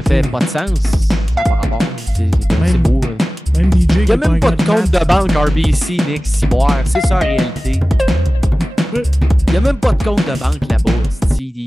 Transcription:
0.06 F1, kick, closed hi-hat, cabasa
0.23 snare, closed hi-hat, high conga, cabasa
0.41 snare, closed hi-hat, cabasa
0.58 closed hi-hat
0.67 G#1, cabasa
0.76 closed hi-hat, cabasa
0.85 snare
0.93 kick, closed hi-hat
1.02 cabasa
1.11 snare, closed hi-hat, cabasa
1.28 C2, closed hi-hat
1.37 F5
1.45 kick, closed hi-hat, cabasa
1.63 kick, snare, closed hi-hat, high conga, cabasa
1.80 snare, closed hi-hat, cabasa
1.98 open hi-hat
2.07 G#1, cabasa
2.15 F2, closed hi-hat, cabasa
2.33 F1, kick, closed hi-hat
2.42 cabasa
2.50 F2, snare, closed hi-hat, cabasa
2.67 A#1, snare, closed hi-hat
2.85 A#1, kick, closed hi-hat, cabasa
3.02 snare, closed hi-hat, high conga, cabasa
3.20 snare, closed hi-hat, cabasa
3.37 closed hi-hat
3.46 C#2, cabasa
3.55 closed hi-hat, cabasa
3.64 snare
3.72 kick, closed hi-hat
3.81 cabasa
3.89 snare, closed hi-hat, cabasa
4.07 F1, closed hi-hat
4.24 kick, closed hi-hat, cabasa
4.42 kick, snare, closed hi-hat, high conga, cabasa
4.59 snare, closed hi-hat, cabasa
4.68 cabasa
4.77 open hi-hat, cabasa
4.85 C#2, cabasa
4.94 F1, closed hi-hat, cabasa
5.03 cabasa
5.11 A#1, kick, closed hi-hat, high conga
5.21 cabasa
5.29 F1, snare, closed hi-hat, cabasa
5.46 G#1, snare, closed hi-hat
5.55 high conga
5.64 F1, kick, closed hi-hat, cabasa
5.73 high conga
5.81 snare, closed hi-hat, cabasa
5.99 snare, closed hi-hat, cabasa
6.16 closed hi-hat, high conga
6.25 G#1, cabasa
6.34 closed hi-hat, cabasa
6.42 snare, high conga
6.51 kick, closed hi-hat
6.60 cabasa
6.69 snare, closed hi-hat, cabasa
6.86 C2, closed hi-hat, high conga
6.95 F5
7.04 kick, closed hi-hat, cabasa
7.13 high conga
7.21 D#5, kick, snare, closed hi-hat, cabasa
7.39 snare, closed hi-hat, cabasa
7.56 open hi-hat, high conga
7.65 G#1, cabasa
7.73 F2, closed hi-hat, cabasa
7.81 high conga
7.91 F1, kick, closed hi-hat
8.00 C5, cabasa
8.08 F2, snare, closed hi-hat, cabasa
8.26 A#1, closed hi-hat, high conga
8.43 A#1, kick, closed hi-hat, cabasa
8.52 high conga
8.61 snare, closed hi-hat, cabasa
8.78 snare, closed hi-hat, cabasa
8.96 closed hi-hat, high conga
9.04 C#2, cabasa
9.13 closed hi-hat, cabasa
9.22 snare, high conga
9.30 kick, closed hi-hat
9.39 cabasa
9.48 snare, closed hi-hat, cabasa
9.65 F1, closed hi-hat, high conga
9.83 kick, closed hi-hat, cabasa
9.92 high conga
10.00 kick, snare, closed hi-hat, cabasa
10.18 snare, closed hi-hat, cabasa
10.26 snare
10.35 open hi-hat, high conga
10.44 C#2, cabasa
10.52 closed hi-hat, cabasa
10.62 high conga
10.70 A#1, kick, closed hi-hat
10.79 cabasa
10.87 snare, closed hi-hat, cabasa
11.04 F1, closed hi-hat, high conga
11.22 F1, kick, closed hi-hat, cabasa
11.31 high conga

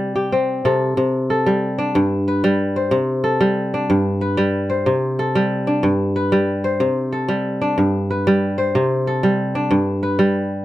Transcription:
Already playing: C3 G3 G4
0.16 G4
0.32 C4
0.65 C3 A4
0.97 C3
1.30 A4
1.46 G3
1.78 D4
1.95 G2
2.28 B4
2.44 G3
2.76 C5
2.91 C3
3.24 A4
3.41 G3
3.74 D4
3.90 G2
4.21 B4
4.37 G3
4.70 C5
4.86 C3
5.19 A4
5.35 G3
5.67 D4
5.83 G2
6.16 B4
6.32 G3
6.64 C5
6.80 C3
7.12 A4
7.28 G3
7.61 D4
7.78 G2
8.11 B4
8.27 G3
8.58 C5
8.75 C3
9.07 A4
9.23 G3
9.55 D4
9.71 G2
10.03 B4
10.19 G3

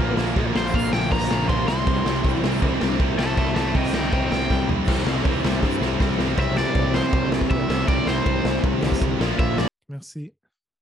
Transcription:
Already playing: F5
0.00 A#1 A#2 D3 F3 A#3 F4
0.17 A#1 A#2 D3 F3 A#3 F4, snare
0.36 A#1 A#2 D3 F3 A#3 F4, kick, crash
0.55 A#1 A#2 D3 F3 A#3 F4 C5, snare
0.74 A#1 A#2 D3 F3 A#3 F4 F5, kick, crash
0.93 A#1 A#2 D3 F3 A#3 F4 G5, snare
1.12 A#1 A#2 D3 F3 A#3 F4 A#5, kick, crash
1.30 A#1 A#2 D3 F3 A#3 F4, snare
1.49 A#1 A#2 D3 F3 A#3 F4 C6, kick, crash
1.68 C2 C3 G3 C4 E4 C6, snare
1.87 C2 C3 G3 C4 E4, kick, crash
2.05 C2 C3 G3 C4 E4, snare
2.23 C2 C3 G3 C4 E4, kick, crash
2.43 C2 C3 G3 C4 E4, snare
2.62 C2 C3 G3 C4 E4, kick, crash
2.81 C2 C3 G3 C4 E4, snare
2.99 C2 C3 G3 C4 E4, kick, crash
3.18 C2 C3 G3 C4 E4 E5 A5, snare
3.37 C2 C3 G3 C4 E4 E5 A5, kick, crash
3.55 C2 C3 G3 C4 E4 E5 A5, snare
3.74 C2 C3 G3 C4 E4 D#5 G5, kick, crash
3.93 C2 C3 G3 C4 E4 D#5 G5, snare
4.12 C2 C3 G3 C4 E4 D#5 G5, kick, crash
4.31 C2 C3 G3 C4 E4 G5, snare
4.50 C2 C3 G3 C4 E4, kick, snare
4.68 C2 C3 G3 C4 E4, floor tom
4.88 C2 C3 G3 C4 E4, kick, crash
5.05 C2 C3 G3 C4 E4, snare
5.25 C2 C3 G3 C4 E4, kick, crash
5.44 C2 C3 G3 C4 E4, snare
5.62 G2 C3 G3 C4 E4, kick, snare
5.81 C2 C3 G3 C4 E4, snare
6.00 C2 C3 G3 C4 E4, kick, snare
6.19 C2 C3 G3 C4 E4, snare
6.37 C2 C3 G3 C4 E5, kick, ride
6.41 E4
6.57 D5, snare
6.75 C2, kick, ride
6.94 C5, snare
7.13 C2, kick, ride
7.32 snare
7.41 kick
7.50 C2 E5, kick, ride
7.68 C2 C3 G3 C4 E4, snare
7.87 C2 C3 G3 C4 E4 D5, kick, ride
8.06 C2 C5, snare
8.26 C2, kick, ride
8.45 C2, snare
8.64 C2, kick, ride
8.83 C2, snare
8.92 kick
9.02 C2, kick, ride
9.19 A#1 A#2 D3 F3 A#3 F4, snare
9.39 A#1 E5, kick, ride
9.58 D5, snare

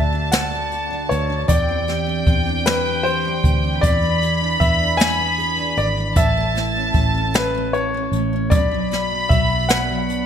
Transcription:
Already playing: D2 D3 A3 D4 F#4 A5
0.13 D4
0.32 D3 F#4 F#5, snare, closed hi-hat
0.53 A3
0.72 F#4, closed hi-hat
0.90 D4
1.09 D2 A3 C#5, closed hi-hat
1.30 D4
1.48 E2 E3 G4 D5 G5, kick, closed hi-hat
1.68 C4
1.88 G4, snare, closed hi-hat
2.06 D4
2.27 E2 C4, kick, closed hi-hat
2.46 D4
2.66 E3 G4 B4, snare, closed hi-hat
2.85 C4
3.03 G4 C5, closed hi-hat
3.25 D4
3.43 D2 C4, kick, closed hi-hat
3.64 D4
3.81 E2 E3 G#4 D5 B5, kick, closed hi-hat
4.03 B3
4.22 G#4, closed hi-hat
4.41 D4
4.60 E2 B3 E5, kick, closed hi-hat
4.80 D4
4.97 E3 G#4 G#5, snare, closed hi-hat
5.18 B3
5.38 G#4, closed hi-hat
5.57 D4
5.77 G#1 B3 D5, closed hi-hat
5.97 D4
6.16 A1 A2 E4 E5 A5, kick, closed hi-hat
6.37 A3
6.55 E4, snare, closed hi-hat
6.76 C#4
6.94 A1 A3, kick, closed hi-hat
7.15 C#4
7.34 A2 E4 B4, snare, closed hi-hat
7.55 A3
7.73 E4 C#5, closed hi-hat
7.94 C#4
8.12 A1 A3, closed hi-hat
8.33 C#4
8.50 B1 B2 D4 D5 B5, kick, closed hi-hat
8.71 F#3
8.91 D4, snare, closed hi-hat
9.12 B3
9.29 B1 F#3 E5, kick, closed hi-hat
9.50 B3
9.69 B2 D4 F#5, snare, closed hi-hat
9.89 F#3
10.09 D4, closed hi-hat

